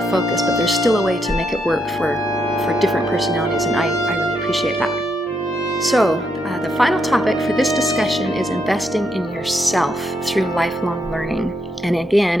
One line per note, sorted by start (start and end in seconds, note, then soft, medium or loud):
0.00 1.49 A#1 medium
0.00 1.62 D3 medium
0.00 1.61 A#3 medium
0.00 1.48 D4 medium
0.00 1.22 F5 loud
1.24 1.66 A5 loud
1.65 4.95 G#1 medium
1.65 4.96 D3 medium
1.65 4.95 A#3 medium
1.65 6.15 F4 medium
1.65 3.03 G#5 loud
3.01 3.47 G5 loud
3.45 4.36 F5 loud
4.35 5.26 D5 loud
5.25 9.24 G1 medium
5.25 9.23 D#3 medium
5.25 9.29 A#3 medium
5.25 6.18 C5 loud
6.18 9.27 D#4 medium
6.18 7.27 A#4 medium
7.26 8.27 D#5 loud
8.25 8.76 C5 loud
8.76 9.28 A#4 medium
9.25 12.13 F1 medium
9.25 12.13 C3 medium
9.25 12.13 C4 medium
9.25 12.13 F4 medium
9.25 12.13 A4 medium